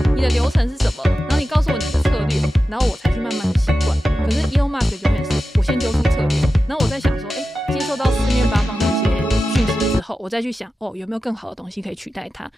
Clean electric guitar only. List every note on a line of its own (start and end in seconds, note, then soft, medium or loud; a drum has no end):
0.00 0.30 D4 medium
0.00 0.31 F#4 medium
0.00 0.31 C#5 medium
0.43 muted clean electric guitar stroke medium
0.55 muted clean electric guitar stroke soft
1.05 1.37 D4 medium
1.05 1.37 F#4 medium
1.05 1.37 C#5 medium
1.68 1.87 D4 medium
1.68 1.87 F#4 medium
1.68 1.87 C#5 medium
2.05 2.24 D4 loud
2.05 2.25 F#4 medium
2.05 2.25 C#5 loud
2.43 muted clean electric guitar stroke medium
2.55 muted clean electric guitar stroke soft
3.05 3.37 D4 medium
3.05 3.37 F#4 medium
3.05 3.37 C#5 medium
3.68 3.87 D4 medium
3.68 3.87 F#4 medium
3.68 3.87 C#5 medium
4.05 4.24 D4 loud
4.05 4.25 F#4 medium
4.05 4.25 C#5 loud
4.43 muted clean electric guitar stroke medium
4.55 muted clean electric guitar stroke soft
5.05 5.37 D4 medium
5.05 5.37 F#4 medium
5.05 5.37 C#5 loud
5.68 5.87 D4 medium
5.68 5.87 F#4 medium
5.68 5.87 C#5 medium
6.05 6.24 D4 loud
6.05 6.25 F#4 loud
6.05 6.25 C#5 loud
6.43 muted clean electric guitar stroke medium
6.55 muted clean electric guitar stroke soft
7.04 7.37 D4 medium
7.04 7.37 F#4 medium
7.04 7.37 C#5 medium
7.30 7.53 E5 medium
7.55 7.79 F#5 medium
7.68 7.87 D4 medium
7.68 7.87 F#4 medium
7.68 7.87 C#5 medium
7.80 8.03 A5 medium
8.05 8.24 G#4 medium
8.05 8.24 A4 medium
8.05 8.25 C#5 loud
8.43 muted clean electric guitar stroke medium
8.55 muted clean electric guitar stroke soft
9.05 9.37 G#4 medium
9.05 9.37 A4 medium
9.05 9.37 C#5 medium
9.68 9.87 G#4 medium
9.68 9.87 A4 medium
9.68 9.87 C#5 medium